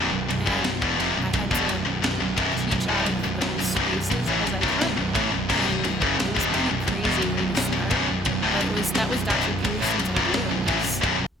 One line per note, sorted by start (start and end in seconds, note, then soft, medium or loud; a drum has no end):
0.00 0.11 B0 loud
0.00 0.11 B1 medium
0.00 0.10 F#2 loud
0.11 0.28 B0 medium
0.11 0.27 B1 medium
0.11 0.28 F#2 medium
0.29 0.46 B0 medium
0.29 0.45 B1 medium
0.29 0.45 F#2 medium
0.29 ride medium
0.46 0.63 F#1 medium
0.46 0.63 F#2 loud
0.46 0.63 C#3 medium
0.46 kick loud
0.64 0.80 B0 medium
0.64 0.81 B1 medium
0.64 0.82 F#2 medium
0.64 snare loud
0.64 ride loud
0.82 0.98 E1 medium
0.82 0.98 E2 medium
0.82 0.98 B2 loud
0.82 kick loud
0.98 1.14 F1 medium
0.98 1.15 F2 medium
0.98 1.15 C3 loud
0.98 ride medium
1.15 1.32 B0 medium
1.15 1.34 B1 medium
1.15 1.34 F#2 medium
1.33 1.50 B0 medium
1.33 1.51 B1 medium
1.33 1.51 F#2 medium
1.33 kick loud
1.33 ride loud
1.51 1.67 E1 medium
1.51 1.67 E2 loud
1.51 1.68 B2 loud
1.51 kick loud
1.68 1.83 B0 medium
1.68 1.84 B1 medium
1.68 1.84 F#2 medium
1.68 ride medium
1.84 2.01 B0 medium
1.84 2.01 B1 medium
1.84 2.02 F#2 medium
2.02 2.18 B0 medium
2.02 2.19 B1 medium
2.02 2.19 F#2 medium
2.02 snare loud
2.02 ride loud
2.20 2.36 B0 medium
2.20 2.35 B1 medium
2.20 2.36 F#2 medium
2.36 2.54 B0 medium
2.36 2.53 B1 medium
2.36 2.54 F#2 loud
2.36 kick loud
2.36 ride medium
2.55 2.71 B0 medium
2.55 2.70 B1 medium
2.55 2.70 F#2 medium
2.71 2.88 B0 medium
2.71 2.88 B1 medium
2.71 2.88 F#2 medium
2.71 kick medium
2.71 ride loud
2.88 3.05 D1 loud
2.88 3.05 D2 medium
2.88 3.05 A2 medium
3.06 3.23 B0 medium
3.06 3.22 B1 medium
3.06 3.22 F#2 medium
3.06 ride medium
3.23 3.40 B0 medium
3.23 3.40 B1 medium
3.23 3.40 F#2 medium
3.41 3.58 B0 medium
3.41 3.57 B1 medium
3.41 3.58 F#2 medium
3.41 snare loud
3.41 ride loud
3.58 3.76 B0 medium
3.58 3.75 B1 medium
3.58 3.75 F#2 medium
3.76 3.93 B0 medium
3.76 3.92 B1 medium
3.76 3.92 F#2 loud
3.76 kick loud
3.76 ride medium
3.94 4.10 B0 medium
3.94 4.09 B1 medium
3.94 4.09 F#2 medium
4.10 4.27 B0 medium
4.10 4.27 B1 medium
4.10 4.28 F#2 medium
4.10 kick medium
4.10 ride loud
4.27 4.44 A1 medium
4.27 4.44 A2 medium
4.27 4.44 E3 loud
4.45 4.62 B0 medium
4.45 4.60 B1 medium
4.45 4.61 F#2 medium
4.45 ride medium
4.61 4.79 B0 medium
4.61 4.78 B1 medium
4.61 4.78 F#2 medium
4.61 kick loud
4.79 4.96 B0 medium
4.79 4.96 B1 medium
4.79 4.96 F#2 medium
4.79 snare loud
4.79 ride medium
4.97 5.14 B0 medium
4.97 5.14 B1 medium
4.97 5.14 F#2 medium
5.14 5.31 A1 medium
5.14 5.31 A2 medium
5.14 5.31 E3 loud
5.14 kick loud
5.14 ride medium
5.32 5.48 B0 medium
5.32 5.48 B1 medium
5.32 5.48 F#2 medium
5.49 5.65 B0 medium
5.49 5.65 B1 medium
5.49 5.65 F#2 loud
5.49 kick medium
5.49 crash medium
5.67 5.83 B0 medium
5.67 5.82 B1 medium
5.67 5.83 F#2 medium
5.84 6.00 B0 medium
5.84 6.00 B1 medium
5.84 5.99 F#2 medium
5.84 ride medium
6.01 6.17 F#1 medium
6.01 6.16 F#2 loud
6.01 6.17 C#3 loud
6.01 kick loud
6.17 6.35 B0 medium
6.17 6.34 B1 medium
6.17 6.35 F#2 medium
6.17 snare loud
6.17 ride loud
6.35 6.52 E1 medium
6.35 6.51 E2 medium
6.35 6.52 B2 loud
6.35 kick loud
6.51 6.70 F1 medium
6.51 6.68 F2 medium
6.51 6.69 C3 loud
6.51 ride medium
6.69 6.87 B0 medium
6.69 6.86 B1 medium
6.69 6.86 F#2 medium
6.87 7.04 B0 medium
6.87 7.03 B1 medium
6.87 7.04 F#2 medium
6.87 kick loud
6.87 ride loud
7.04 7.21 E1 loud
7.04 7.20 E2 medium
7.04 7.21 B2 loud
7.04 kick loud
7.21 7.39 B0 medium
7.21 7.36 B1 medium
7.21 7.37 F#2 medium
7.21 ride medium
7.37 7.56 B0 medium
7.37 7.54 B1 medium
7.37 7.54 F#2 medium
7.55 7.73 B0 medium
7.55 7.71 B1 medium
7.55 7.72 F#2 medium
7.55 snare loud
7.55 ride loud
7.73 7.90 B0 medium
7.73 7.89 B1 medium
7.73 7.90 F#2 medium
7.90 8.08 B0 loud
7.90 8.06 B1 medium
7.90 8.07 F#2 loud
7.90 kick loud
7.90 ride medium
8.07 8.25 B0 medium
8.07 8.25 B1 medium
8.07 8.26 F#2 medium
8.25 8.42 B0 medium
8.25 8.42 B1 medium
8.25 8.42 F#2 medium
8.25 kick medium
8.25 ride loud
8.43 8.59 D1 medium
8.43 8.59 D2 medium
8.43 8.59 A2 loud
8.60 8.77 B0 medium
8.60 8.75 B1 medium
8.60 8.76 F#2 medium
8.60 ride medium
8.77 8.94 B0 medium
8.77 8.93 B1 medium
8.77 8.94 F#2 medium
8.95 9.11 B0 medium
8.95 9.11 B1 medium
8.95 9.12 F#2 medium
8.95 snare loud
8.95 ride loud
9.12 9.29 B0 medium
9.12 9.28 B1 medium
9.12 9.29 F#2 medium
9.30 9.46 B0 loud
9.30 9.45 B1 medium
9.30 9.45 F#2 medium
9.30 kick loud
9.30 ride medium
9.46 9.64 B0 medium
9.46 9.63 B1 medium
9.46 9.63 F#2 medium
9.64 9.81 B0 medium
9.64 9.82 B1 medium
9.64 9.82 F#2 medium
9.64 kick medium
9.64 ride loud
9.82 9.98 A1 loud
9.82 9.98 A2 medium
9.82 9.99 E3 loud
9.99 10.16 B0 medium
9.99 10.15 B1 medium
9.99 10.16 F#2 medium
9.99 ride medium
10.17 10.33 B0 medium
10.17 10.32 B1 medium
10.17 10.33 F#2 loud
10.17 kick loud
10.33 10.51 B0 medium
10.33 10.50 B1 medium
10.33 10.50 F#2 medium
10.33 snare loud
10.33 ride loud
10.51 10.68 B0 medium
10.51 10.67 B1 medium
10.51 10.67 F#2 medium
10.68 10.85 A1 loud
10.68 10.84 A2 loud
10.68 10.84 E3 loud
10.68 kick loud
10.68 ride medium
10.84 11.00 B1 medium
10.84 11.01 F#2 medium
10.88 11.03 B0 medium
11.01 11.20 B0 medium
11.01 11.17 B1 loud
11.01 11.17 F#2 loud
11.01 kick loud
11.01 ride medium
11.18 11.27 B1 medium
11.18 11.27 F#2 medium
11.23 11.27 B0 medium